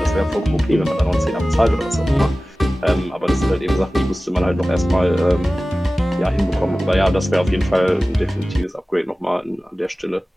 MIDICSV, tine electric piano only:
0, 0, Header, 1, 2, 480
1, 0, Start_track
1, 0, Tempo, 539084
1, 53, Time_signature, 4, 2, 24, 8
1, 7688, End_track
2, 0, Start_track
2, 0, Title_t, "Tine electric piano"
2, 0, Program_c, 0, 4
2, 45, Note_on_c, 0, 53, 76
2, 45, Note_on_c, 0, 58, 68
2, 46, Note_on_c, 0, 63, 69
2, 47, Note_on_c, 0, 68, 62
2, 47, Note_on_c, 0, 73, 78
2, 852, Note_off_c, 0, 53, 0
2, 852, Note_off_c, 0, 58, 0
2, 853, Note_off_c, 0, 63, 0
2, 853, Note_off_c, 0, 68, 0
2, 853, Note_off_c, 0, 73, 0
2, 1004, Note_on_c, 0, 58, 64
2, 1006, Note_on_c, 0, 53, 72
2, 1006, Note_on_c, 0, 63, 63
2, 1006, Note_on_c, 0, 68, 68
2, 1007, Note_on_c, 0, 72, 80
2, 1810, Note_off_c, 0, 58, 0
2, 1811, Note_off_c, 0, 53, 0
2, 1811, Note_off_c, 0, 68, 0
2, 1812, Note_off_c, 0, 63, 0
2, 1812, Note_off_c, 0, 72, 0
2, 1963, Note_on_c, 0, 60, 93
2, 1964, Note_on_c, 0, 67, 95
2, 1967, Note_on_c, 0, 64, 100
2, 2042, Note_off_c, 0, 60, 0
2, 2042, Note_off_c, 0, 67, 0
2, 2044, Note_off_c, 0, 64, 0
2, 2326, Note_on_c, 0, 64, 92
2, 2327, Note_on_c, 0, 60, 92
2, 2328, Note_on_c, 0, 67, 88
2, 2402, Note_off_c, 0, 64, 0
2, 2403, Note_off_c, 0, 60, 0
2, 2404, Note_off_c, 0, 67, 0
2, 2560, Note_on_c, 0, 67, 91
2, 2562, Note_on_c, 0, 60, 94
2, 2563, Note_on_c, 0, 64, 96
2, 2639, Note_off_c, 0, 67, 0
2, 2640, Note_off_c, 0, 60, 0
2, 2641, Note_off_c, 0, 64, 0
2, 2922, Note_on_c, 0, 60, 92
2, 2923, Note_on_c, 0, 67, 88
2, 2924, Note_on_c, 0, 64, 96
2, 3000, Note_off_c, 0, 60, 0
2, 3001, Note_off_c, 0, 64, 0
2, 3001, Note_off_c, 0, 67, 0
2, 3036, Note_on_c, 0, 64, 101
2, 3039, Note_on_c, 0, 60, 97
2, 3039, Note_on_c, 0, 67, 102
2, 3116, Note_off_c, 0, 64, 0
2, 3118, Note_off_c, 0, 60, 0
2, 3118, Note_off_c, 0, 67, 0
2, 3278, Note_on_c, 0, 60, 97
2, 3278, Note_on_c, 0, 67, 93
2, 3279, Note_on_c, 0, 64, 97
2, 3357, Note_off_c, 0, 67, 0
2, 3358, Note_off_c, 0, 60, 0
2, 3358, Note_off_c, 0, 64, 0
2, 3520, Note_on_c, 0, 67, 95
2, 3521, Note_on_c, 0, 60, 99
2, 3521, Note_on_c, 0, 64, 98
2, 3598, Note_off_c, 0, 67, 0
2, 3599, Note_off_c, 0, 60, 0
2, 3599, Note_off_c, 0, 64, 0
2, 3885, Note_on_c, 0, 55, 67
2, 3886, Note_on_c, 0, 50, 73
2, 3886, Note_on_c, 0, 60, 72
2, 3886, Note_on_c, 0, 70, 81
2, 3887, Note_on_c, 0, 65, 67
2, 4086, Note_off_c, 0, 50, 0
2, 4086, Note_off_c, 0, 55, 0
2, 4087, Note_off_c, 0, 60, 0
2, 4087, Note_off_c, 0, 65, 0
2, 4087, Note_off_c, 0, 70, 0
2, 4122, Note_on_c, 0, 50, 57
2, 4122, Note_on_c, 0, 55, 54
2, 4122, Note_on_c, 0, 72, 67
2, 4123, Note_on_c, 0, 60, 53
2, 4124, Note_on_c, 0, 65, 54
2, 4224, Note_off_c, 0, 50, 0
2, 4224, Note_off_c, 0, 55, 0
2, 4224, Note_off_c, 0, 72, 0
2, 4225, Note_off_c, 0, 60, 0
2, 4225, Note_off_c, 0, 65, 0
2, 4235, Note_on_c, 0, 50, 59
2, 4238, Note_on_c, 0, 65, 59
2, 4239, Note_on_c, 0, 55, 54
2, 4239, Note_on_c, 0, 67, 67
2, 4240, Note_on_c, 0, 60, 57
2, 5046, Note_off_c, 0, 50, 0
2, 5047, Note_off_c, 0, 65, 0
2, 5048, Note_off_c, 0, 55, 0
2, 5048, Note_off_c, 0, 60, 0
2, 5048, Note_off_c, 0, 67, 0
2, 5807, Note_on_c, 0, 50, 66
2, 5808, Note_on_c, 0, 60, 56
2, 5809, Note_on_c, 0, 65, 61
2, 5810, Note_on_c, 0, 55, 55
2, 5811, Note_on_c, 0, 69, 69
2, 6009, Note_off_c, 0, 50, 0
2, 6009, Note_off_c, 0, 60, 0
2, 6010, Note_off_c, 0, 55, 0
2, 6010, Note_off_c, 0, 65, 0
2, 6011, Note_off_c, 0, 69, 0
2, 6047, Note_on_c, 0, 55, 55
2, 6048, Note_on_c, 0, 50, 61
2, 6048, Note_on_c, 0, 60, 61
2, 6050, Note_on_c, 0, 65, 57
2, 6050, Note_on_c, 0, 71, 68
2, 6148, Note_off_c, 0, 55, 0
2, 6149, Note_off_c, 0, 50, 0
2, 6149, Note_off_c, 0, 60, 0
2, 6149, Note_off_c, 0, 71, 0
2, 6150, Note_off_c, 0, 65, 0
2, 6164, Note_on_c, 0, 55, 70
2, 6165, Note_on_c, 0, 50, 73
2, 6165, Note_on_c, 0, 65, 71
2, 6166, Note_on_c, 0, 60, 70
2, 6167, Note_on_c, 0, 72, 83
2, 6973, Note_off_c, 0, 50, 0
2, 6973, Note_off_c, 0, 55, 0
2, 6973, Note_off_c, 0, 65, 0
2, 6974, Note_off_c, 0, 60, 0
2, 6975, Note_off_c, 0, 72, 0
2, 7008, Note_on_c, 0, 79, 64
2, 7233, Note_off_c, 0, 79, 0
2, 7247, Note_on_c, 0, 75, 61
2, 7480, Note_on_c, 0, 51, 74
2, 7481, Note_on_c, 0, 61, 66
2, 7482, Note_on_c, 0, 56, 65
2, 7483, Note_on_c, 0, 66, 60
2, 7483, Note_on_c, 0, 70, 75
2, 7688, Note_off_c, 0, 51, 0
2, 7688, Note_off_c, 0, 56, 0
2, 7688, Note_off_c, 0, 61, 0
2, 7688, Note_off_c, 0, 66, 0
2, 7688, Note_off_c, 0, 70, 0
2, 7688, Note_off_c, 0, 75, 0
2, 7688, End_track
0, 0, End_of_file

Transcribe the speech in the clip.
Das wäre vollkommen okay, wenn man da noch einen Zehner bezahlt oder was auch mhm. immer. Ähm, aber das sind halt eben Sachen, die musste man halt noch erstmal ähm, ja, hinbekommen. Aber ja, das wäre auf jeden Fall ein definitives Upgrade nochmal an, an der Stelle.